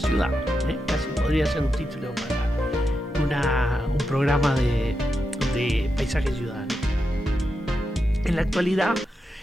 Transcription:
<<
  \new Staff \with { instrumentName = "Steel pan" } { \time 4/4 \key c \minor \tempo 4 = 106 ees''16 r16 d''16 c''16 r8 ees''16 r16 ees''16 r16 d''16 r4 r16 | d''16 r16 c''16 bes'16 r8 d''16 r16 bes'8. r8. bes'16 r16 | r1 | r1 | }
  \new Staff \with { instrumentName = "Synth pluck" } { \time 4/4 \key c \minor <ees' g' bes' c''>8. <ees' g' bes' c''>16 r8 <ees' g' bes' c''>16 r2 r16 | <d' f' bes' d''>8. <d' f' bes' d''>16 r8 <d' f' bes' d''>16 r4. r16 <d' f' bes' d''>8 | <d' g' c'' d''>8. <d' g' c'' d''>16 r8 <d' g' c'' d''>16 r2 r16 | <ees' f' aes' c''>8. <ees' f' aes' c''>16 r8 <ees' f' aes' c''>16 r4. r16 <ees' f' aes' c''>8 | }
  \new Staff \with { instrumentName = "Clean electric guitar" } { \time 4/4 \key c \minor <c ees'>8 bes8 g8 bes8 ees'8 bes8 g8 bes8 | <bes, d'>8 bes8 f8 bes8 c'16 d'16 bes8 f8 bes8 | <g, d'>8 c'8 g8 c'8 d'8 c'8 g8 c'8 | <f, ees'>8 aes8 ees8 aes8 ees'8 aes8 ees8 aes8 | }
  \new Staff \with { instrumentName = "FM bass" } { \clef bass \time 4/4 \key c \minor c,8. bes,,8 r16 bes,,16 r16 c,8. aes,,16 r4 | bes,,8. aes,,8 r16 aes,,16 r16 bes,,8. g,,16 r4 | g,,8. f,,8 r16 f,,16 r16 g,,8. f,,16 r4 | f,,8. f,,8 r16 f,,16 r16 aes,,8. f,,16 r4 | }
  \new DrumStaff \with { instrumentName = "Drums" } \drummode { \time 4/4 <hh bd>4 hh8 <ss sn>8 <hh bd>8 sn16 bd16 <hh ss>8. <ss sn>16 | <hh bd>8. bd16 hh4 <hh bd>4 <hh ss sn>8 bd16 <ss sn>16 | <hh bd>4 hh8 <ss sn>8 <hh bd>8 sn16 bd16 <hh ss>8. <ss sn>16 | <hh bd>8. bd16 hh4 <hh bd>4 <hh sn>8. <ss sn>16 | }
>>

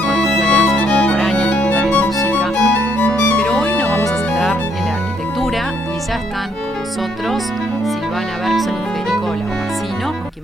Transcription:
<<
  \new Staff \with { instrumentName = "Violin" } { \time 3/4 \key cis \minor \tempo 4 = 142 cis'''8 e'''8 cis'''8 b''16 a''16 gis''8 fis''16 e''16 | \key a \major fis''8 gis''8 a''8 cis'''16 b''16 a''8 cis'''8 | gis''8 a''8 b''8 d'''16 cis'''16 b''8 a''8 | e''8 fis''8 gis''8 b''16 a''16 gis''8 fis''8 |
b''4 a''4 r4 | cis''4 cis''4 e''4 | d''4 cis''4 b'4 | e''2. | }
  \new Staff \with { instrumentName = "Violin" } { \time 3/4 \key cis \minor e''2 dis''4 | \key a \major cis''2 cis''4 | b'4 d''2~ | d''4 cis''4 b'4 |
cis''4 cis''8 d''8 e''8 gis''16 fis''16 | a'8 gis'8 fis'8 e'16 gis'16 fis'8 e'16 cis'16 | d'8 e'16 fis'8. e'8 d'8 gis'8 | b'8 gis'8 fis'8 e'16 gis'16 fis'8 e'16 d'16 | }
  \new Staff \with { instrumentName = "Viola" } { \time 3/4 \key cis \minor cis'16 e'16 cis'16 e'16 cis'16 e'16 cis'16 e'16 cis'16 e'16 cis'16 e'16 | \key a \major cis'16 e'16 cis'16 e'16 cis'16 e'16 cis'16 e'16 cis'16 e'16 cis'16 e'16 | a16 b16 a16 b16 a16 b16 a16 b16 a16 b16 a16 b16 | b16 gis16 b16 gis16 b16 gis16 b16 gis16 fis16 a16 fis16 a16 |
e'16 cis'16 e'16 cis'16 e'16 cis'16 e'16 cis'16 b16 gis16 b16 gis16 | cis'4 a4 b4 | a4 a4 fis4 | gis4 cis'4 b4 | }
  \new Staff \with { instrumentName = "Cello" } { \clef bass \time 3/4 \key cis \minor cis,2.~ | \key a \major cis,2. | d,2. | e,2 fis,4 |
e,2~ e,8 r8 | a,2.~ | a,2. | gis,2 fis,4 | }
>>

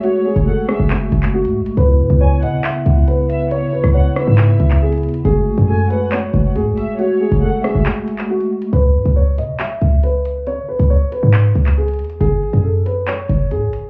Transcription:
<<
  \new Staff \with { instrumentName = "Violin section" } { \time 4/4 \key cis \minor \tempo 4 = 138 cis''4 fis''8 e''8 r2 | r4 gis''8 fis''8 r4. e''8 | cis''4 fis''8 e''4. r4 | r4 gis''8 fis''8 r4. e''8 |
cis''4 fis''8 e''8 r2 | r1 | r1 | r1 | }
  \new Staff \with { instrumentName = "Grand piano" } { \time 4/4 \key cis \minor fis'8 gis'8 a'8 gis'4. fis'8 r8 | b'4 cis''8 dis''8 e''4 b'4 | cis''8 b'8 cis''8 b'4. gis'8 r8 | gis'4 a'8 b'8 cis''4 gis'4 |
fis'8 gis'8 a'8 gis'4. fis'8 r8 | b'4 cis''8 dis''8 e''4 b'4 | cis''8 b'8 cis''8 b'4. gis'8 r8 | gis'4 a'8 b'8 cis''4 gis'4 | }
  \new Staff \with { instrumentName = "Pipe organ" } { \time 4/4 \key cis \minor <gis a fis'>1 | <cis b e'>1~ | <cis b e'>1 | <gis a fis'>1~ |
<gis a fis'>1 | r1 | r1 | r1 | }
  \new Staff \with { instrumentName = "808-style bass" } { \clef bass \time 4/4 \key cis \minor r8. fis,,8 r8 fis,,8. fis,,8. a,16. fis,,16. | cis,8 gis,16 cis,8. cis16 r8. cis,4.~ | cis,16 e16 cis,16 cis,8 r8 gis,8. cis,4 dis,8 | fis,,8 a,,16 fis,4.~ fis,16 fis,,8 a,16. fis,,16. r16 |
r8. fis,,8 r8 fis,,16 r2 | cis,8 gis,16 cis,8. cis16 r8. cis,4.~ | cis,16 e16 cis,16 cis,8 r8 gis,8. cis,4 dis,8 | fis,,8 a,,16 fis,4.~ fis,16 fis,,8 a,16. fis,,16. r16 | }
  \new DrumStaff \with { instrumentName = "Drums" } \drummode { \time 4/4 hh8. hh16 r8 <hh ss>8 hc8 hh16 hc16 r16 hh8 hh16 | hh8. hh16 r8 hh8 <hc hh>8 hh8 hh8 hh8 | hh8. <hh ss>16 r8 <hh ss>8 hc8 hh16 hc16 r16 hh32 hh32 hh32 hh32 hh16 | hh8. hh16 r8 hh8 <hc hh>8 hh8 hh8 hh8 |
hh8. hh16 r8 <hh ss>8 hc8 hh16 hc16 r16 hh8 hh16 | hh8. hh16 r8 hh8 <hc hh>8 hh8 hh8 hh8 | hh8. hh16 r8 hh8 hc8 hh16 hc16 r16 hh32 hh32 hh32 hh32 hh16 | hh8. hh16 r8 hh8 <hc hh>8 hh8 hh8 hh8 | }
>>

